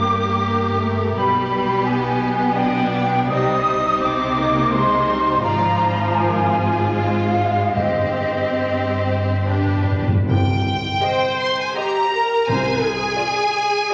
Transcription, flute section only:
Already playing: D6
1.15 B5
1.86 G#5
2.53 G5
3.29 D#6
4.03 D6
4.74 C6
5.43 A#5
6.15 G#5
6.91 F5
7.76 D#5

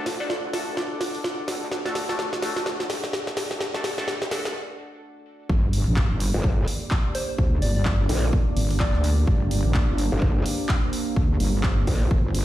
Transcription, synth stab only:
0.20 A3 D4 F#4 A4
0.53 A3 D4 F#4 A4
1.85 A3 D4 F#4 A4
2.09 A3 D4 F#4 A4
2.42 A3 D4 F#4 A4
3.74 A3 D4 F#4 A4
3.98 A3 D4 F#4 A4
4.31 A3 D4 F#4 A4

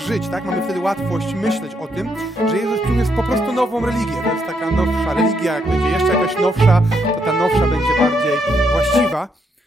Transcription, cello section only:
0.05 C#4
1.93 C#4
2.04 D4
2.16 E4
2.39 A4
2.62 G#4
2.85 F#4
3.08 E4
3.32 G#4
3.54 F#4
3.79 E4
5.66 F#4
6.36 G#4
6.60 A4
6.91 B4
7.22 A4
7.54 G#4
7.78 B4
8.01 D5

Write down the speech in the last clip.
żyć, tak? Mamy wtedy łatwość myśleć o tym, że Jezus przyniósł po prostu nową religię. To jest taka nowsza religia, jak będzie jeszcze jakaś nowsza, to ta nowsza będzie bardziej właściwa.